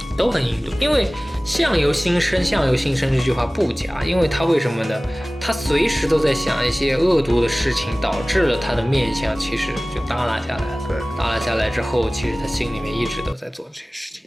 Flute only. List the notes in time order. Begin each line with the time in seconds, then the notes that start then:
5.66 A#5
6.07 C#6
7.30 B5
7.71 C#6
8.33 B5
8.53 A#5
8.74 G#5
8.94 A#5
9.35 C#6
10.59 B5
11.00 C#6
11.62 B5
11.82 A#5
12.03 G#5
12.23 A#5
12.64 C#6